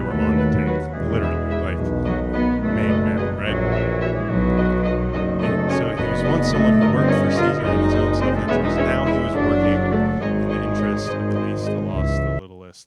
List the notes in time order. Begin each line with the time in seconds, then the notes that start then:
Already playing: E3 G#3 B3 E4 G#4 B4
0.09 D#2 D#3 F#3 A3 A4
0.36 B3 F#4 B4
0.65 F#3 F#4 B4
0.93 E1 E2 E3 G#3 G#4
1.21 E4 B4 E5
1.50 E4 B4 E5
1.78 B1 B2 D#3 B4
2.06 F#3 D#4 F#4 B4 D#5
2.34 B3 F#4 B4 D#5
2.61 F#1 A3 C#4 A4
2.90 B3 F#4 B4 D#5
3.18 G#3 D#4 F#4 G#4 B4 D#5
3.46 A#1 A#2 E3 F#3 F#4 C#5
3.74 C#4 F#4 C#5 E5
4.01 E3 E4 F#4 C#5 E5
4.15 G#3 G#4
4.29 B1 B2 D#3 F#3 F#4 B4
4.57 B3 F#4 B4 D#5
4.85 D#4 F#4 B4 D#5
5.14 F#1 F#2 F#4 A4 D#5
5.41 A3 D#4 F#4 A4 D#5
5.68 A3 C#4 F#4 A4 C#5 D#5
5.97 F#1 B3 F#4 A4 B4 D#5
6.24 A3 F#4 A4 D#5
6.52 A3 D#4 F#4 A4 D#5
6.81 G1 G2 A#4 D#5
6.94 C4 C5
7.08 A#3 C#4 A#4 C#5 D#5
7.36 D#4 F4 A#4 D#5 F5
7.58 E4
7.65 F#1 F#2 G#3 D#4 G#4 C5 D#5
7.92 C4 G#4 C5 D#5
8.20 C4 D#4 G#4 C5 D#5
8.34 A3 A4
8.48 E1 E2 G#3 B3 G#4 B4 C#5 E5
8.62 D#4 D#5
8.76 C#4 G#4 C#5 E5
9.05 E4 G#4 C#5 E5
9.33 F#1 F#2 F#3 D4 A4 D5
9.63 A3 A4 D5
9.91 A3 D4 A4 D5
10.20 G#1 G#2 D#3 G#3 G#4 C#5 D#5
10.49 C#4 G#4 C#5 D#5
10.78 D#4 G#4 C#5 D#5
11.07 G#1 G#2 D#3 G#4 C5 D#5
11.35 C4 G#4 C5 D#5
11.64 D#4 G#4 C5 D#5
11.76 C#3
11.81 G#3
11.85 C#4
11.90 C#2 E3 G#4
11.94 E5